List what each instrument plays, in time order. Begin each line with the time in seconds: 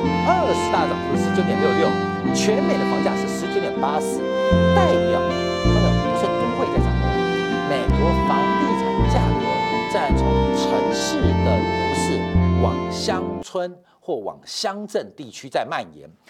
Already playing: harmonium F3 F4
0.02 felt piano F1 F2 F3 C4 D#4 A4, harmonium D#3 C4, cello F4, violin A4
0.38 felt piano F3 C4 D#4 G4
0.45 violin A4
0.76 felt piano F3 C4 D#4 F4
0.80 violin G4
1.11 felt piano G1 G2 F3 B3 D4 G4, harmonium D3 G3 B3, cello G4
1.17 violin G4
1.50 felt piano F3 B3 D4 G4
1.56 violin G4
1.85 felt piano F3 B3 D4 F4
2.24 felt piano C2 C3 G3 C4 E4 A#4, harmonium C3 A#3 E4, violin E4, cello G4
2.61 felt piano G3 C4 E4 A#4
2.98 felt piano G3 C4 E4 A#4
3.41 violin G4
3.76 felt piano G3 C4 E4 A#4, violin A#4
4.12 felt piano G3 C4 E4 A#4
4.17 violin C5
4.50 felt piano F1 F2 F3 C4 A4 E5, fretless electric bass F2, harmonium C3 F3 A3 E5, cello F4
4.88 felt piano F3 C4 A4 E5
5.27 felt piano F3 C4 G4 E5, violin D5
5.63 fretless electric bass A#1, felt piano A#1 A#2 F3 A#3 D4 A4, harmonium D3 F3 A#3 F4, cello F4
6.03 felt piano F3 A#3 D4 A4, violin C5
6.40 felt piano F3 A#3 D4 A#4
6.45 violin A#4
6.75 felt piano B1 B2 F3 B3 D4 G4, fretless electric bass B1, harmonium G3 B3, cello G4
6.81 violin G4
7.14 felt piano F3 B3 D4 G4
7.51 felt piano F3 B3 D4 G4, cello F4
7.88 fretless electric bass C2, felt piano C2 C3 G3 C4 E4 A#4, harmonium C3 G3 A#3 E4, cello E4
7.92 violin E4
8.24 felt piano G3 C4 E4 A4
8.29 violin G4
8.60 felt piano G3 C4 E4 A#4
8.67 violin A#4
8.96 felt piano A#1 A#2 F3 A#3 D4 A4, fretless electric bass A#1, harmonium D3 F3 A#3 A4, cello D4
9.04 violin A4
9.35 felt piano F3 A#3 D4 G4
9.39 violin A4
9.71 felt piano F3 A#3 D4 A4, cello E4
10.09 felt piano C2 C3 G3 C4 E4 A#4, fretless electric bass C2, harmonium C3 G3 E4, cello D4
10.15 violin A#4
10.48 felt piano G3 C4 E4 A#4
10.71 violin A#4
10.84 felt piano G3 C4 E4 G4
10.91 violin G4
11.21 felt piano F1 F2 F3 C4 D4 A4, fretless electric bass F2, harmonium F3 A3 D4, cello C4
11.29 violin A4
11.58 felt piano F3 C4 D4 E4
11.97 felt piano F3 C4 D4 F4
12.34 fretless electric bass F2
12.41 violin F4
12.72 felt piano F3 C4 D4 F4
13.10 felt piano F3 C4 D4 A4